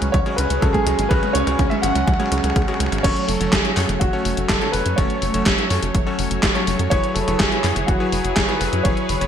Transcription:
Already playing: F#3 G#3 C#4 B4
0.02 C#2 G#3, closed hi-hat, high tom
0.12 C#2 F#3 C#5, kick, closed hi-hat, mid tom
0.26 C#3 G#3 C#4 F#4 G#4 C#5, closed hi-hat
0.36 C#2 C#4 B4, closed hi-hat, mid tom
0.50 C#2 F#4, closed hi-hat
0.60 C#2 C#3 C#4 F#4 G#4 A4 C#5, kick, closed hi-hat, mid tom, high tom
0.73 G#3 G#4, kick, closed hi-hat
0.86 C#2 C#3 F#3 C#4 F#4 G#4 C#5, closed hi-hat, mid tom
0.99 G#1 G#3, closed hi-hat
1.09 C#2 C#3 F#3 C#4 F#4 G#4 B4 C#5, kick, closed hi-hat, mid tom
1.23 G#3, closed hi-hat, mid tom
1.33 C#2 C#4 C#5, closed hi-hat, mid tom
1.47 C#2 C#3 C#4 F#4 G#4 C#5, closed hi-hat, mid tom
1.59 C#2 C#4, kick, closed hi-hat, mid tom
1.70 G#3 E5, closed hi-hat, mid tom
1.82 G#1 C#3 F#3 C#4 F#4 G#4 C#5 F#5, closed hi-hat, mid tom
1.95 C#2 G#3, closed hi-hat, mid tom, high tom
2.07 C#2 F#3, kick, closed hi-hat, mid tom
2.14 mid tom
2.19 C#3 G#3 C#4 F#4 G#4 C#5, closed hi-hat, mid tom
2.26 mid tom
2.32 C#2 G#4, closed hi-hat, mid tom
2.38 mid tom
2.44 C#2 G#4, closed hi-hat, mid tom
2.50 mid tom
2.56 C#2 G#3, kick, closed hi-hat, mid tom
2.62 mid tom
2.68 C#3 C#4 F#4 G#4 C#5, closed hi-hat, mid tom
2.74 mid tom
2.80 C#2 C#4, closed hi-hat, mid tom
2.86 mid tom
2.92 G#1 C#5, closed hi-hat, mid tom
2.98 mid tom
3.03 F#1 F#3 A3 C#4 F#4 A4 C#5, kick, closed hi-hat, crash
3.16 closed hi-hat
3.27 F#1 A4, open hi-hat
3.41 F#1 F#3 C#4 F#4 A4 C#5, closed hi-hat, high tom
3.51 F#1 G#4, kick, snare, clap, closed hi-hat
3.65 closed hi-hat
3.77 F#2 F#3 C#4 F#4 A4 C#5, clap, open hi-hat
3.89 F#1, closed hi-hat, high tom
4.00 F#1 F#4, kick, closed hi-hat
4.13 F#3 C#4 F#4 A4 C#5
4.25 F#1, open hi-hat
4.37 F#1, closed hi-hat
4.48 F#1 A4, kick, snare, clap, closed hi-hat, high tom
4.61 F#3 C#4 F#4 A4 C#5, closed hi-hat
4.72 F#1 B4, open hi-hat
4.86 F#2, closed hi-hat
4.96 F#1 F#3 C#4 F#4 A4 C#5, kick, closed hi-hat
5.10 closed hi-hat
5.22 F#1, open hi-hat
5.34 F#1 F#3 C#4 F#4 A4 C#5, closed hi-hat
5.46 F#1, kick, snare, clap, closed hi-hat
5.58 closed hi-hat
5.70 F#2 F#3 C#4 F#4 A4 C#5, open hi-hat
5.83 F#1, closed hi-hat
5.95 F#1, kick, closed hi-hat
6.07 F#3 C#4 F#4 A4 C#5
6.19 F#1, open hi-hat
6.31 F#1, closed hi-hat
6.43 F#1, kick, snare, clap, closed hi-hat
6.55 F#3 C#4 F#4 A4 C#5, closed hi-hat
6.67 F#1, open hi-hat
6.79 F#2, closed hi-hat
6.90 F#1 F#3 E4 G#4 B4 C#5, kick, closed hi-hat
7.04 closed hi-hat
7.14 F#1 A4, open hi-hat
7.28 F#1 F#3 E4 G#4 B4 C#5, closed hi-hat, high tom
7.38 F#1 G#4, kick, snare, clap, closed hi-hat
7.52 closed hi-hat
7.64 F#2 F#3 E4 G#4 B4 C#5, clap, open hi-hat
7.76 F#1, closed hi-hat, high tom
7.87 F#1 F#4, kick, closed hi-hat
8.00 F#3 E4 G#4 B4 C#5
8.12 F#1, open hi-hat
8.25 F#1, closed hi-hat
8.35 F#1 G#4, kick, snare, clap, closed hi-hat, high tom
8.48 F#3 E4 G#4 B4 C#5, closed hi-hat
8.59 F#1 B4, open hi-hat
8.73 F#2, closed hi-hat
8.83 F#1 F#3 E4 G#4 B4 C#5, kick, closed hi-hat
8.97 closed hi-hat
9.09 F#1, open hi-hat, high tom
9.21 F#1 F#3 E4 G#4 B4 C#5, closed hi-hat

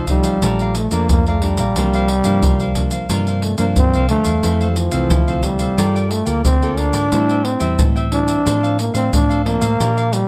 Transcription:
Already playing: C2 C3 A4 C5 F5
0.07 F3 G3 A3 D#4, pandeiro, maracas, surdo
0.23 A4 C5 F5, pandeiro, maracas
0.42 A#1 A#2 F3 A3 D4 A4 D5 F5 A#5, pandeiro, maracas, surdo
0.59 D5 F5 A#5, pandeiro, maracas
0.75 A3, muted cavaquinho stroke, pandeiro, maracas
0.91 F2 F3 A3 A#3 D4 D5 F5 A#5, pandeiro, maracas
1.09 F2 A#3, pandeiro, maracas, surdo
1.27 A3 D5 F5 A#5, pandeiro, maracas
1.42 F3 G3 A3 D4 A4 D5 F5 A#5, pandeiro
1.57 A#1 D5 F5 A#5, pandeiro, maracas
1.76 C2 C3 F3 A#3 D4 F4 A#4 C5 F5, pandeiro, maracas, surdo
1.93 A#4 C5 F5, pandeiro, maracas
2.08 muted cavaquinho stroke, pandeiro
2.24 G2 F3 A#3 D4 A#4 C5 F5, pandeiro, maracas
2.42 C2 G2 F4 A#4 C5 F5, pandeiro, maracas, surdo
2.60 A#4 C5 F5, pandeiro, maracas
2.75 F3 A#3 D4, pandeiro, maracas, surdo
2.91 A#4 C5 F5, pandeiro, maracas
3.09 G2 C3 F3 A#3 D4 F4 A#4 C5 F5, pandeiro, maracas, surdo
3.27 A#4 C5 F5, pandeiro, maracas
3.42 A3, muted cavaquinho stroke, pandeiro
3.58 G2 F3 A#3 D4 A#4 C5 F5, pandeiro, maracas
3.76 G2 C4, pandeiro, maracas, surdo
3.93 C2 A#4 C5 F5, pandeiro, maracas
4.09 D2 F3 A3 A#3 D4 F4 A#4 C5 F5, pandeiro
4.24 E2 A#4 C5 F5, pandeiro, maracas
4.43 F2 E3 A3 C4 E4 A4 C5 F5, pandeiro, maracas, surdo
4.60 A4 C5 F5, pandeiro, maracas
4.70 G3
4.76 F3, muted cavaquinho stroke, pandeiro, maracas
4.91 C2 E3 A3 C4 A4 C5 F5, pandeiro, maracas
5.10 D2 C3 E4 A4 C5 F5, pandeiro, maracas, surdo
5.27 E3 A3 C4 A4 C5 F5, pandeiro, maracas
5.43 G3, pandeiro, maracas, surdo
5.59 A4 C5 F5, pandeiro, maracas
5.77 G2 G3 A#3 F4 A4 A#4 D5 G5, pandeiro, maracas, surdo
5.95 A#4 D5 G5, pandeiro, maracas
6.10 A3, muted cavaquinho stroke, pandeiro
6.25 D2 A#3 F4 A4 A#4 D5 G5, pandeiro, maracas
6.45 D2 D3 C4, pandeiro, maracas, surdo
6.62 A#3 F4 A4 A#4 D5 G5, pandeiro, maracas
6.77 D4 F4 A#4 D5 G5, pandeiro
6.93 G#2 A#4 D5 G5, pandeiro, maracas
7.12 A2 G3 C4 E4 A4 C5 E5 G5, pandeiro, maracas, surdo
7.29 C5 E5 G5, pandeiro, maracas
7.44 C4, muted cavaquinho stroke, pandeiro
7.60 E2 G3 C4 E4 C5 E5 G5, pandeiro, maracas
7.79 A2 E3 A4 C5 E5 G5, pandeiro, maracas, surdo
7.96 C5 E5 G5, pandeiro, maracas
8.12 G3 C4 D4 E4, pandeiro
8.27 C5 E5 G5, pandeiro, maracas
8.45 A2 F3 C4 D4 A4 C5 F5, pandeiro, maracas, surdo
8.63 A4 C5 F5, pandeiro, maracas
8.79 A#3, muted cavaquinho stroke, pandeiro, maracas
8.94 A2 F3 C4 D4 A4 C5 F5, pandeiro, maracas
9.13 A2 D4, pandeiro, maracas, surdo
9.29 A4 C5 F5, pandeiro, maracas
9.45 F3 A#3 C4 D4 A4 C5 F5, pandeiro
9.61 A2 A4 C5 F5, pandeiro, maracas
9.80 A#2 F3 D4 G4 A#4 D5 F5, pandeiro, maracas, surdo
9.97 A#4 D5 F5, pandeiro, maracas
10.12 G3, muted cavaquinho stroke, pandeiro, maracas

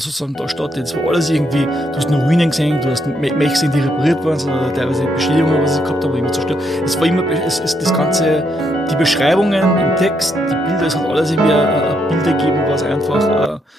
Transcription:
0.35 E2 F#5
0.94 F#4 F#5
1.08 C#5
1.38 B4
1.53 C#4 C#5
1.68 F#5
1.97 D4
2.12 F#5
2.70 F#4 F#5
2.86 C#5
3.15 B4
3.29 C#4 C#5
3.44 F#5
3.74 D4
3.88 F#2 F#5
4.47 G#4 F#5
4.62 B4
4.92 A4
5.06 C#4 B4
5.21 F#5
5.35 F#4
5.50 E4 A4
5.64 F#5
6.23 G#4 F#5
6.38 B4
6.67 A4
6.81 C#4 B4
6.96 F#5
7.12 F#4
7.26 E4 A4
7.41 E2 F#5
7.85 F#3 G#4 E5
8.00 F#4 F#5
8.15 C#5
8.45 B4
8.59 C#4 C#5
8.74 F#5
8.88 E4
9.03 D4 B4
9.18 F#5
9.62 F#3 G#4 E5
9.76 F#4 F#5
9.92 C#5
10.22 B4
10.35 C#4 C#5
10.51 F#5
10.64 E4
10.79 D4 B4
10.94 F#2 F#5
11.38 G#3 A4 E5
11.53 G#4 F#5
11.67 A4 B4
11.83 C#5
11.98 A4
12.12 C#4 B4
12.26 F#5
12.41 F#4
12.55 E4 A4
12.69 F#5
13.14 G#3 A4 E5
13.29 G#4 F#5

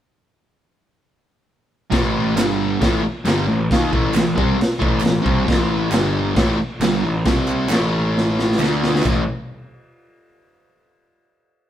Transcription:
1.91 A1 A2 E3 A3, kick, snare, crash
2.35 G1 G2 D3 G3, snare, clap, crash
2.81 A1 A2 E3 A3, kick, snare, crash
3.04 muted distorted electric guitar stroke, muted picked electric bass stroke
3.25 G1 G2 D3 G3, snare, clap, crash
3.47 A1 A2 E3
3.71 D#2 D#3 A#3 D#4, kick, snare, crash
3.92 A1 A2 E3 A3, kick
4.13 A1 A2 E3, snare, clap, crash
4.36 C2 C3 G3 C4, kick
4.57 muted picked electric bass stroke, muted distorted electric guitar stroke, crash
4.62 snare
4.79 A1 A2 E3 A3, kick
5.01 A1 A2 E3, clap
5.05 snare, crash
5.22 C2 C3 G3 C4, kick
5.46 A1 A2 E3 A3, kick, crash
5.51 snare
5.91 G1 G2 D3 G3, snare, clap, crash
6.35 A1 A2 E3 A3, kick, snare, crash
6.58 muted distorted electric guitar stroke, muted picked electric bass stroke
6.80 G1 G2 D3 G3, snare, clap, crash
7.02 A1 A2 E3
7.25 C2 C3 G3 C4, kick, snare, crash
7.48 clap
7.69 A1 A2 E3 A3, snare, clap, crash
8.17 snare
8.39 snare
8.52 snare
8.59 D2 D3 A3 D4, clap
8.63 snare
8.84 snare
8.95 snare
9.03 A1 A2 E3 A3, kick, clap, crash

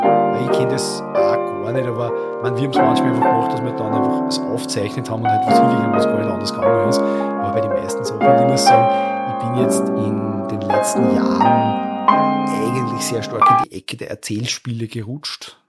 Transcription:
0.02 D#2 D3 G3 F4 A#4 D5 F5
0.47 G4 A#4 D#5
1.15 F4 G4 D5
1.75 C5
2.08 A#4
2.43 G4
2.74 D2 D3 F#3 A3 C4 F#5
2.78 E4 A4 C5
3.22 C5 F#5 A5
3.89 E3 C4 D4 F#4
5.25 F#5
5.47 C#3 G#3 A#3 G#4 F5
5.51 F4 A#4
5.93 G#4 A#4 D#5
6.62 F4 A#4 C#5
6.85 G#3 C#4
7.20 G#5
7.37 F5
7.54 C#5
7.71 C5
7.88 A#4
8.05 G#4
8.21 A#2 G#3 A#3 G#4 F5
8.25 C#4 C#5
8.66 C5 C#5 G5
9.57 A2 B2 G3
9.62 C#4
10.70 C5 D#5 G#5
10.95 G#2 G3 A#3 C4
11.41 A#5
11.45 D#5 G5
12.08 D3 G#3 C4 D#5 G5 C6
13.41 D6
13.46 G5 G#5

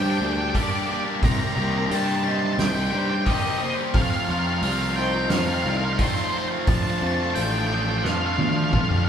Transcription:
Already playing: G2 G3 A#3 D4 G4 A4 C5 A5
0.02 A#3 D4 G4 G5
0.10 G5
0.18 D2 G3 D4 G5
0.22 A#3 D4 G4 D5
0.26 G5
0.33 G4 G5
0.38 A#3 D4 G5, muted distorted electric guitar stroke
0.50 G5
0.54 G3 A#3 D4 G4 A4 D5, kick, open hi-hat
0.63 D5
0.70 A#3 D4 G4 D5
0.79 D5
0.87 G3 A#3 D4 G4 D5
0.95 D5
1.04 A#3 D4 G4
1.21 C2 C3 D#3 G3 C4 D#4 G4 A#5 C6, kick, open hi-hat
1.32 A#5
1.39 A#5
1.47 A#5
1.55 C2 D#3 G3 A#3 C4 G4 A#4 A#5
1.62 A#5
1.71 C4 G4 A#5
1.76 G3 A#5
1.86 C3 A#5
1.90 G2 D#3 G3 C4 G4 D5 A5, open hi-hat
2.00 A5
2.07 A5
2.15 A5
2.23 D#3 G3 C4 G4 D#5 A5
2.31 A5
2.39 C4 G4 A5, muted distorted electric guitar stroke
2.44 G3 A5
2.53 A5
2.58 C2 D#3 G5, snare, open hi-hat
2.68 G5
2.75 G3 C4 G4 G5
2.84 G5
2.91 G2 D#3 G3 C4 D5 G5
2.95 G4 G5
3.06 G4 G5
3.11 G3 C4 G5, muted distorted electric guitar stroke
3.22 C3 D#5 G5
3.26 D#3 G3 C4 G4 D6, kick, open hi-hat
3.34 D#5
3.42 G3 C4 G4 D#5, snare
3.50 D#5
3.58 D#3 G3 A#3 C4 C5 D#5
3.62 G4 D#5
3.76 G3 C4 G4
3.93 F2 F3 A3 C4 F4 F5 A#5, kick, open hi-hat
4.02 F5
4.10 F5
4.17 F5
4.25 F2 F3 F5
4.29 A3 C4 F4 F5 A#5
4.39 F5
4.44 A3 C4 F4 F5
4.54 F5
4.61 C2 F3 A3 C4 F4 D5 F5, open hi-hat
4.96 F3 A3 C4 D#4 F4 C5 G5
5.13 A3 C4 F4, muted distorted electric guitar stroke
5.29 F2 D#3 F5, snare, open hi-hat
5.37 F5
5.46 C4 F4 F5
5.51 A3 F5
5.62 C2 F3 D#4 F5
5.66 A3 C4 F4 D5 F5
5.77 F5
5.82 A3 C4 F4 F5, muted distorted electric guitar stroke
5.93 F5
5.98 F3 A3 C4 F4 C5 D5, kick, open hi-hat
6.07 C5
6.14 C4 F4 C5, snare
6.18 A3 C5
6.30 F3 A3 C4 C5
6.35 F4 C5
6.49 A3 C4 F4
6.66 F2 F3 A3 D4 F4 A4 A5, kick, open hi-hat
6.75 A5
6.83 A5
6.90 A5
6.99 F2 F3 A3 C5 A5
7.03 D4 F4 A5
7.14 F4 A5
7.19 A3 D4 A5
7.31 F3 A5
7.35 A1 A3 D4 F4 D5 G5, open hi-hat
7.42 G5
7.51 G5
7.58 G5
7.67 F3 A3 D4 G5 D#6
7.71 F4 G5
7.82 F4 G5
7.87 A3 D4 G5, muted distorted electric guitar stroke
7.98 G5
8.03 F2 F3 F5, snare
8.12 F5
8.18 D4 F4 F5
8.23 A3 F5
8.33 F5
8.38 D2 F3 A3 D4 F4 D5 F5, high tom
8.49 F5
8.54 A3 D4 F4 F5, muted distorted electric guitar stroke
8.64 F5
8.72 F2 F3 A3 D4 F4 D5 F5, kick, mid tom
8.81 F5
8.89 A3 D4 F4 F5, mid tom
8.98 F5
9.05 F5

